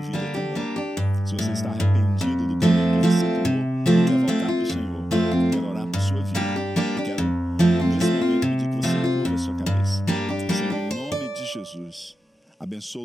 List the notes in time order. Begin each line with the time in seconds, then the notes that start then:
Already playing: D3
0.13 G3 A#3 D4 G4
0.35 D4 G4
0.55 G3 A#3 D4 G4
0.76 D4 G4
0.97 G2
1.39 A2
1.80 G2
2.21 F2
2.62 F3 A3 C4 F4
3.03 F3 A3 C4 F4
3.45 C3
3.86 F3 A3 C4 F4
4.07 C4 F4
4.28 F3 A3 C4 F4
4.48 C4 F4
4.70 F2
5.11 F3 A3 C4 F4
5.31 C4 F4
5.52 F2
5.93 G2
6.35 G3 A#3 D4 G4
6.56 D4 G4
6.76 G3 A#3 D4 G4
6.97 D4 G4
7.18 F2
7.59 F3 A3 C4 F4
7.79 C4 F4
8.00 F3 A3 C4 F4
8.21 C4 F4
8.42 C3
8.83 F3 A3 C4 F4
9.04 C4 F4
9.25 F2
9.66 G2
10.07 G3 A#3 D4 G4
10.29 D4 G4
10.49 G3 A#3 D4 G4
10.70 D4 G4
10.91 C5
11.12 D5